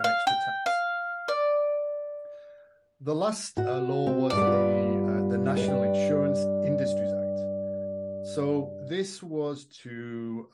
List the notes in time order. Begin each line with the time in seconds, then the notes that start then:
0.04 F5
0.27 G5
0.66 F5
1.28 D5
3.57 G#2 F#4
4.07 C4
4.30 G2 D5
4.37 G3
4.42 B3
4.47 F4
4.52 B4
5.57 B4
5.62 D5
5.68 G5